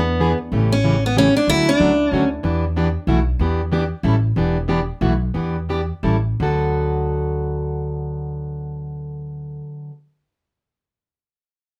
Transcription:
Already playing: E2 B3
0.20 E3 B3 D4 G#4
0.52 A1 C#3 E3 A3 C#4 G4
0.72 C#4
0.84 C#3 E3 A3 C#4 G4
1.06 B3
1.16 C#3 E3 A3 C#4 G4
1.37 D4
1.48 D2 D3 F#3 A3 C#4 E4 F#4
1.69 D4
1.80 C#2 D3 F#3 A3 C#4 F#4
2.11 D2 D3 F#3 A3 C#4 F#4
2.43 E2 E3 B3 D4 G4
2.76 E3 B3 D4 G4
3.07 B1 B2 E3 A3 E4 F#4
3.39 E2 E3 B3 D4 G4
3.72 E3 B3 D4 G4
4.03 A1 E3 G3 C#4 E4 A4
4.36 E1 E3 B3 D4 G4
4.68 E3 B3 D4 G4
5.01 B1 B2 E3 A3 E4 F#4
5.34 E2 E3 B3 D4 G4
5.69 E3 B3 D4 G4
6.03 A1 E3 G3 C#4 E4 A4
6.40 D2 D3 F#3 B3 F#4 A4

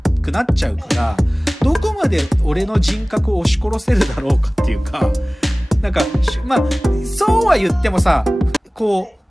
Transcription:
0.05 D#2, kick, closed hi-hat
0.34 closed hi-hat
0.49 D#2, kick
0.62 closed hi-hat
0.90 D2, snare, closed hi-hat
1.18 D#2, kick, closed hi-hat
1.47 snare, closed hi-hat
1.62 D2, kick
1.75 cross-stick, closed hi-hat
2.03 D#2, closed hi-hat
2.18 snare
2.32 G#1, kick, closed hi-hat
2.60 closed hi-hat
2.75 G#1, kick
2.88 snare, closed hi-hat
3.16 C2, closed hi-hat
3.45 C2, kick, closed hi-hat
3.73 closed hi-hat
3.88 G#1, kick
4.01 cross-stick, snare, closed hi-hat
4.30 G#1, kick, closed hi-hat
4.58 C2 D4 D#4 C5, kick, closed hi-hat
4.86 closed hi-hat
5.01 C2 D4 D#4 C5, kick
5.15 closed hi-hat
5.43 A#1, snare, closed hi-hat
5.71 C2, kick, closed hi-hat
5.99 D4 D#4 C5, snare, closed hi-hat
6.14 A#1, kick
6.28 cross-stick, closed hi-hat
6.56 C2 D4 D#4 C5, closed hi-hat
6.71 snare
6.84 G1 B3 F4 G4, kick, closed hi-hat
7.13 closed hi-hat
7.28 G1 B3 F4 G4, kick
7.41 closed hi-hat
7.69 B1, closed hi-hat
7.98 B1, kick, closed hi-hat
8.26 B3 F4 G4, closed hi-hat
8.41 G1, kick

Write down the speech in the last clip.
くなっちゃうから、どこまで俺の人格を押し殺せるだろうかっていうか、なんか、しまあ、そうは言ってもさ、こ